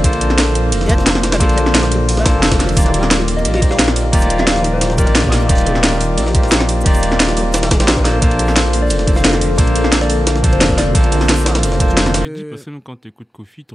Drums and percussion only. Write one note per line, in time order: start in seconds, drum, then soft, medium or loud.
0.04 kick loud
0.04 closed hi-hat medium
0.04 ride medium
0.13 ride soft
0.21 closed hi-hat medium
0.21 ride medium
0.30 snare soft
0.38 snare loud
0.38 closed hi-hat loud
0.38 ride medium
0.55 closed hi-hat medium
0.55 ride medium
0.72 closed hi-hat medium
0.72 ride medium
0.81 snare soft
0.89 kick loud
0.89 closed hi-hat medium
0.89 ride medium
0.98 snare soft
1.06 snare loud
1.06 closed hi-hat medium
1.06 ride medium
1.15 snare soft
1.15 snare medium
1.23 snare loud
1.23 closed hi-hat medium
1.23 ride medium
1.32 snare loud
1.32 ride medium
1.40 kick loud
1.40 closed hi-hat loud
1.40 ride medium
1.49 ride soft
1.58 closed hi-hat medium
1.58 ride medium
1.66 snare soft
1.75 snare loud
1.75 closed hi-hat loud
1.75 ride medium
1.83 snare medium
1.92 closed hi-hat medium
1.92 ride medium
2.09 closed hi-hat medium
2.09 open hi-hat medium
2.17 snare soft
2.26 kick loud
2.26 snare loud
2.26 closed hi-hat medium
2.26 ride medium
2.43 snare loud
2.43 closed hi-hat loud
2.43 ride medium
2.52 kick medium
2.52 snare loud
2.52 ride medium
2.60 snare soft
2.60 closed hi-hat medium
2.69 ride medium
2.77 kick loud
2.77 closed hi-hat medium
2.77 ride medium
2.86 ride soft
2.94 closed hi-hat medium
2.94 ride medium
3.03 snare soft
3.11 snare loud
3.11 closed hi-hat loud
3.11 ride medium
3.28 open hi-hat medium
3.28 ride medium
3.45 closed hi-hat loud
3.45 ride medium
3.54 snare soft
3.62 kick loud
3.62 closed hi-hat medium
3.62 ride medium
3.71 snare soft
3.79 snare loud
3.79 closed hi-hat loud
3.79 ride medium
3.88 snare soft
3.88 snare medium
3.96 open hi-hat medium
3.96 ride medium
4.13 kick loud
4.13 closed hi-hat medium
4.13 ride medium
4.22 ride soft
4.30 closed hi-hat medium
4.30 ride medium
4.39 snare soft
4.47 snare loud
4.47 closed hi-hat loud
4.47 ride medium
4.56 snare medium
4.64 open hi-hat medium
4.64 ride medium
4.81 snare loud
4.81 closed hi-hat medium
4.81 ride medium
4.90 snare soft
4.98 kick loud
4.98 closed hi-hat medium
4.98 ride medium
5.07 ride soft
5.15 snare loud
5.15 closed hi-hat medium
5.15 ride medium
5.24 kick medium
5.32 snare medium
5.32 snare soft
5.32 open hi-hat medium
5.32 ride medium
5.49 kick loud
5.49 closed hi-hat medium
5.49 ride medium
5.58 ride soft
5.66 closed hi-hat medium
5.66 ride medium
5.75 snare soft
5.84 snare loud
5.84 closed hi-hat loud
5.84 ride medium
6.01 open hi-hat medium
6.01 ride medium
6.18 closed hi-hat medium
6.18 ride medium
6.27 snare soft
6.35 kick loud
6.35 closed hi-hat medium
6.35 ride medium
6.43 snare soft
6.52 snare loud
6.52 closed hi-hat medium
6.52 ride medium
6.60 snare soft
6.60 snare medium
6.69 open hi-hat medium
6.69 ride medium
6.86 kick loud
6.86 closed hi-hat medium
6.86 ride medium
6.95 ride soft
7.03 closed hi-hat medium
7.03 ride medium
7.12 snare soft
7.20 snare loud
7.20 closed hi-hat medium
7.20 ride medium
7.29 snare medium
7.37 open hi-hat medium
7.37 ride medium
7.54 snare loud
7.54 closed hi-hat medium
7.54 ride medium
7.63 snare loud
7.63 ride medium
7.71 kick loud
7.71 snare loud
7.71 closed hi-hat medium
7.71 ride medium
7.80 snare loud
7.80 ride medium
7.88 snare loud
7.88 closed hi-hat medium
7.88 ride medium
7.97 kick medium
8.05 snare soft
8.05 snare medium
8.05 snare soft
8.05 open hi-hat medium
8.05 ride medium
8.22 kick loud
8.22 closed hi-hat medium
8.22 ride medium
8.31 ride soft
8.39 closed hi-hat medium
8.39 ride medium
8.48 snare soft
8.56 snare loud
8.56 closed hi-hat medium
8.56 ride medium
8.73 open hi-hat medium
8.73 ride medium
8.90 closed hi-hat medium
8.90 ride medium
8.99 snare soft
9.07 kick loud
9.07 closed hi-hat medium
9.07 ride medium
9.16 snare soft
9.24 snare loud
9.24 closed hi-hat medium
9.24 ride medium
9.33 snare soft
9.33 snare medium
9.41 open hi-hat medium
9.41 ride medium
9.58 kick loud
9.58 closed hi-hat medium
9.58 ride medium
9.67 ride soft
9.76 closed hi-hat medium
9.76 ride medium
9.84 snare soft
9.92 snare loud
9.92 closed hi-hat loud
9.92 ride medium
10.01 snare medium
10.10 open hi-hat medium
10.10 ride medium
10.27 snare loud
10.27 closed hi-hat medium
10.27 ride medium
10.36 snare soft
10.44 kick loud
10.44 closed hi-hat medium
10.44 ride medium
10.53 ride soft
10.61 snare loud
10.61 closed hi-hat medium
10.61 ride medium
10.70 kick medium
10.78 snare medium
10.78 snare soft
10.78 open hi-hat medium
10.78 ride medium
10.95 kick loud
10.95 closed hi-hat loud
10.95 ride medium
11.04 ride soft
11.12 closed hi-hat medium
11.12 ride medium
11.21 snare soft
11.29 snare loud
11.29 closed hi-hat loud
11.29 ride medium
11.46 snare loud
11.46 open hi-hat medium
11.46 ride medium
11.55 snare loud
11.55 ride medium
11.63 closed hi-hat medium
11.63 ride medium
11.72 snare soft
11.80 kick loud
11.80 closed hi-hat medium
11.80 ride medium
11.97 snare loud
11.97 closed hi-hat loud
11.97 ride medium
12.06 snare soft
12.06 snare medium
12.14 snare loud
12.14 open hi-hat medium
12.14 ride medium